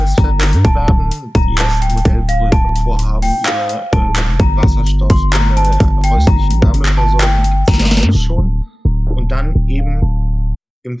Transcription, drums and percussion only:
0.18 kick loud
0.18 closed hi-hat medium
0.41 clap loud
0.41 closed hi-hat medium
0.41 open hi-hat medium
0.53 closed hi-hat medium
0.65 kick loud
0.65 closed hi-hat medium
0.88 kick medium
1.11 closed hi-hat medium
1.35 kick medium
1.35 closed hi-hat medium
1.58 clap loud
1.58 closed hi-hat medium
1.82 closed hi-hat medium
1.90 closed hi-hat medium
1.97 closed hi-hat soft
2.05 kick loud
2.05 closed hi-hat medium
2.29 closed hi-hat medium
2.52 kick loud
2.52 closed hi-hat medium
2.76 closed hi-hat medium
2.99 closed hi-hat medium
3.22 open hi-hat medium
3.46 clap loud
3.46 closed hi-hat medium
3.69 closed hi-hat medium
3.93 kick loud
3.93 closed hi-hat medium
4.16 clap loud
4.16 closed hi-hat medium
4.40 kick loud
4.40 closed hi-hat medium
4.63 kick medium
4.86 closed hi-hat medium
5.10 kick loud
5.10 closed hi-hat medium
5.33 clap loud
5.33 closed hi-hat medium
5.57 closed hi-hat medium
5.65 closed hi-hat medium
5.72 closed hi-hat soft
5.80 kick loud
5.80 closed hi-hat medium
6.04 closed hi-hat medium
6.27 kick loud
6.27 closed hi-hat medium
6.51 closed hi-hat medium
6.62 kick loud
6.74 closed hi-hat medium
6.86 clap medium
7.21 clap loud
7.21 closed hi-hat medium
7.44 closed hi-hat medium
7.68 kick loud
7.68 snare medium
7.68 closed hi-hat medium
7.74 snare medium
7.79 snare medium
7.85 snare medium
7.91 snare loud
7.91 closed hi-hat medium
7.91 open hi-hat medium
7.97 snare medium
8.03 snare loud
8.03 closed hi-hat medium
8.09 snare loud
8.61 closed hi-hat medium
8.85 closed hi-hat medium
9.08 clap loud
9.32 closed hi-hat medium
9.40 closed hi-hat medium
9.47 closed hi-hat soft
9.55 closed hi-hat medium
9.79 closed hi-hat medium
10.02 closed hi-hat medium
10.25 closed hi-hat medium
10.49 closed hi-hat medium

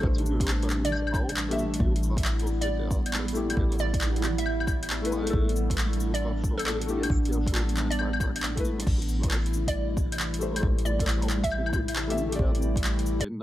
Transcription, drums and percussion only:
0.03 kick loud
0.18 closed hi-hat soft
0.26 cabasa medium
0.40 kick loud
0.40 closed hi-hat medium
0.48 clap loud
0.63 closed hi-hat soft
0.70 clap medium
0.70 cabasa medium
0.85 closed hi-hat medium
0.92 claves medium
1.07 claves medium
1.14 kick loud
1.14 cabasa medium
1.14 claves medium
1.29 closed hi-hat medium
1.29 claves soft
1.37 clap loud
1.51 closed hi-hat soft
1.59 cabasa medium
1.74 closed hi-hat medium
1.80 kick loud
1.96 closed hi-hat soft
2.03 cabasa medium
2.17 kick loud
2.17 closed hi-hat medium
2.25 clap loud
2.40 closed hi-hat soft
2.47 cabasa medium
2.62 closed hi-hat medium
2.91 kick loud
2.91 cabasa medium
3.06 closed hi-hat medium
3.06 claves soft
3.13 clap loud
3.28 closed hi-hat soft
3.35 cabasa medium
3.50 closed hi-hat medium
3.50 claves medium
3.57 kick loud
3.72 closed hi-hat soft
3.79 cabasa medium
3.94 kick loud
3.94 closed hi-hat medium
4.01 clap loud
4.16 closed hi-hat soft
4.24 clap medium
4.24 cabasa medium
4.38 closed hi-hat medium
4.46 claves medium
4.60 claves medium
4.67 kick loud
4.67 cabasa medium
4.67 claves medium
4.83 closed hi-hat medium
4.83 claves soft
4.90 clap loud
5.05 closed hi-hat soft
5.12 cabasa medium
5.27 closed hi-hat medium
5.33 kick loud
5.49 closed hi-hat soft
5.56 cabasa medium
5.70 kick loud
5.70 closed hi-hat medium
5.78 clap loud
5.93 closed hi-hat soft
6.00 cabasa medium
6.15 closed hi-hat medium
6.44 kick loud
6.44 cabasa medium
6.59 closed hi-hat medium
6.59 claves soft
6.66 clap loud
6.81 closed hi-hat soft
6.89 cabasa medium
7.03 closed hi-hat medium
7.03 claves medium
7.10 kick loud
7.25 closed hi-hat soft
7.33 cabasa medium
7.47 kick loud
7.47 closed hi-hat medium
7.55 clap loud
7.69 closed hi-hat soft
7.77 clap medium
7.77 cabasa medium
7.92 closed hi-hat medium
7.99 claves medium
8.13 claves medium
8.20 kick loud
8.20 cabasa medium
8.20 claves medium
8.36 closed hi-hat medium
8.36 claves soft
8.43 clap loud
8.57 kick medium
8.57 closed hi-hat soft
8.65 cabasa medium
8.80 closed hi-hat medium
8.87 kick loud
8.87 crash loud
9.02 closed hi-hat soft
9.09 cabasa medium
9.23 kick loud
9.23 closed hi-hat medium
9.31 clap loud
9.46 closed hi-hat soft
9.53 cabasa medium
9.68 kick medium
9.68 closed hi-hat medium
9.97 kick loud
9.97 cabasa medium
10.12 closed hi-hat medium
10.12 claves soft
10.20 clap loud
10.34 closed hi-hat soft
10.41 cabasa medium
10.56 closed hi-hat medium
10.56 claves medium
10.63 kick loud
10.79 closed hi-hat soft
10.86 cabasa medium
10.99 kick loud
10.99 closed hi-hat medium
11.07 clap loud
11.22 closed hi-hat soft
11.30 clap medium
11.30 cabasa medium
11.44 kick medium
11.44 closed hi-hat medium
11.52 claves medium
11.66 claves medium
11.73 kick loud
11.73 cabasa medium
11.73 claves medium
11.88 closed hi-hat medium
11.88 claves soft
11.96 clap loud
12.10 closed hi-hat soft
12.18 cabasa medium
12.32 closed hi-hat medium
12.39 kick loud
12.55 closed hi-hat soft
12.62 cabasa medium
12.76 kick loud
12.76 closed hi-hat medium
12.84 clap loud
12.99 closed hi-hat soft
13.06 cabasa medium
13.20 kick medium
13.20 closed hi-hat medium

